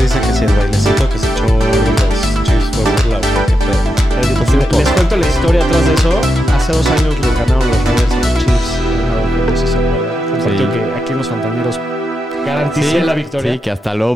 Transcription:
Already playing: analog synth pad A3 C4 G4
0.11 supersaw synth A2 C4 G4 A4 F#5, synth arpeggio sound E4 E5, closed hi-hat
0.23 analog synth bass A1, synth arpeggio sound F#4 F#5, open hi-hat
0.36 synth arpeggio sound E5 E6, closed hi-hat
0.48 supersaw synth G3 D4 G4 A4 G5, analog synth pad D4 G4, synth arpeggio sound E4 E5, kick, closed hi-hat
0.61 synth arpeggio sound G4 G5, closed hi-hat
0.73 analog synth bass G1, open hi-hat, ride
0.86 supersaw synth G3 D4 G4 A4 A5, synth arpeggio sound E4 E5, closed hi-hat
0.98 synth arpeggio sound E4 E5, kick, clap, closed hi-hat
1.11 synth arpeggio sound E4 E5, closed hi-hat
1.23 analog synth bass G1, supersaw synth G3 D4 G4 A4 G5, synth arpeggio sound E5 E6, kick, open hi-hat, ride
1.36 synth arpeggio sound B4 B5, closed hi-hat
1.48 synth arpeggio sound A4 A5, kick, closed hi-hat
1.61 supersaw synth G3 D4 G4 A4 G5, closed hi-hat
1.73 analog synth bass G1, synth arpeggio sound G4 G5, open hi-hat, ride
1.86 synth arpeggio sound E4 E5, closed hi-hat
1.98 synth arpeggio sound E4 E5, kick, clap, closed hi-hat
2.11 supersaw synth G3 D4 G4 A4 G5, closed hi-hat
2.23 analog synth bass G1, synth arpeggio sound E5 E6, open hi-hat, ride
2.36 synth arpeggio sound E4 E5, closed hi-hat
2.48 supersaw synth G3 D4 G4 A4 G5, synth arpeggio sound E4 E5, kick, closed hi-hat
2.61 synth arpeggio sound G4 G5, clap, closed hi-hat
2.73 analog synth bass G1, open hi-hat, ride
2.86 supersaw synth G3 D4 G4 A4 A5, synth arpeggio sound E4 E5, closed hi-hat
2.98 synth arpeggio sound E4 E5, kick, clap, closed hi-hat
3.11 synth arpeggio sound E4 E5, closed hi-hat
3.23 analog synth bass G1, supersaw synth G3 D4 G4 A4 G5, synth arpeggio sound E5 E6, open hi-hat, ride
3.36 synth arpeggio sound B4 B5, closed hi-hat
3.48 synth arpeggio sound A4 A5, kick, closed hi-hat
3.61 supersaw synth G3 D4 G4 A4 G5, open hi-hat
3.73 analog synth bass G1, synth arpeggio sound G4 G5, kick, open hi-hat, ride
3.86 synth arpeggio sound E4 E5, closed hi-hat
3.98 synth arpeggio sound E4 E5, kick, clap, closed hi-hat
4.11 supersaw synth G3 D4 G4 A4 G5, closed hi-hat
4.23 analog synth bass G1, synth arpeggio sound E5 E6, open hi-hat, ride
4.36 synth arpeggio sound E4 E5, closed hi-hat
4.48 supersaw synth C3 D4 G4 C5 G5, analog synth pad C3 C4 D4 G4, synth arpeggio sound E4 E5, kick, closed hi-hat
4.61 synth arpeggio sound G4 G5, closed hi-hat
4.73 analog synth bass C2, open hi-hat, ride
4.86 supersaw synth C3 D4 G4 C5 A5, synth arpeggio sound E4 E5, closed hi-hat
4.98 synth arpeggio sound E4 E5, kick, clap, closed hi-hat
5.11 synth arpeggio sound E4 E5, closed hi-hat
5.23 analog synth bass C2, supersaw synth C3 D4 G4 C5 G5, synth arpeggio sound E5 E6, kick, open hi-hat, ride
5.36 synth arpeggio sound B4 B5, closed hi-hat
5.48 synth arpeggio sound A4 A5, kick, closed hi-hat
5.61 supersaw synth C3 D4 G4 C5 G5, closed hi-hat
5.73 analog synth bass C2, synth arpeggio sound G4 G5, open hi-hat, ride
5.86 synth arpeggio sound E4 E5, closed hi-hat
5.98 synth arpeggio sound E4 E5, kick, clap, closed hi-hat
6.11 supersaw synth C3 D4 G4 C5 G5, closed hi-hat
6.23 analog synth bass C2, synth arpeggio sound E5 E6, open hi-hat, ride
6.36 synth arpeggio sound E4 E5, closed hi-hat
6.48 supersaw synth B2 D4 F#4 B4 F#5, analog synth pad B3 D4 F#4, synth arpeggio sound E4 E5, kick, closed hi-hat
6.61 synth arpeggio sound F#4 F#5, clap, closed hi-hat
6.73 analog synth bass B1, open hi-hat, ride
6.86 supersaw synth B2 D4 F#4 B4 A5, synth arpeggio sound E4 E5, closed hi-hat
6.98 synth arpeggio sound E4 E5, kick, clap, closed hi-hat
7.11 synth arpeggio sound E4 E5, closed hi-hat
7.23 analog synth bass B1, supersaw synth B2 D4 F#4 B4 F#5, synth arpeggio sound E5 E6, kick, open hi-hat, ride
7.36 synth arpeggio sound B4 B5, closed hi-hat
7.48 synth arpeggio sound A4 A5, kick, closed hi-hat
7.61 supersaw synth B2 D4 F#4 B4 F#5, open hi-hat
7.73 analog synth bass F#1, synth arpeggio sound F#4 F#5, kick, clap, open hi-hat, ride
7.86 supersaw synth B2 D4 F#4 B4 A5, synth arpeggio sound E4 E5, closed hi-hat
7.98 synth arpeggio sound E4 E5, kick, clap, closed hi-hat
8.11 supersaw synth B2 D4 F#4 B4 A5, closed hi-hat
8.23 analog synth bass B1, synth arpeggio sound E5 E6, open hi-hat, ride
8.36 synth arpeggio sound E4 E5, closed hi-hat
8.48 analog synth bass E1, analog synth pad E3 E4 G4 B4, supersaw synth B3 E4 G4 E5, synth arpeggio sound E4, kick, crash
9.48 cross-stick

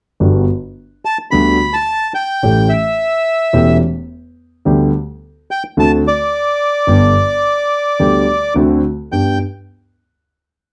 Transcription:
0.20 grand piano G1 G2 D3 G3 B3 F#4
1.05 bandoneon A5
1.31 grand piano D2 D3 G3 B3 F#4, bandoneon B5
1.73 bandoneon A5
2.15 bandoneon G5
2.43 grand piano A1 A2 E3 A3 C#4 G4
2.69 bandoneon E5
3.53 grand piano E1 E2 E3 A3 C#4 G4
4.65 grand piano D2 D3 G3 B3 G4
5.51 bandoneon G5
5.77 grand piano D2 D3 A3 C4 F#4, bandoneon A5
6.07 bandoneon D5
6.87 grand piano G1 G2 D3 G3 B3 G4
7.99 grand piano D2 D3 G3 B3 G4
8.55 grand piano D2 D3 A3 C4 F#4
9.12 grand piano G2 B3 D4 G4, bandoneon G5

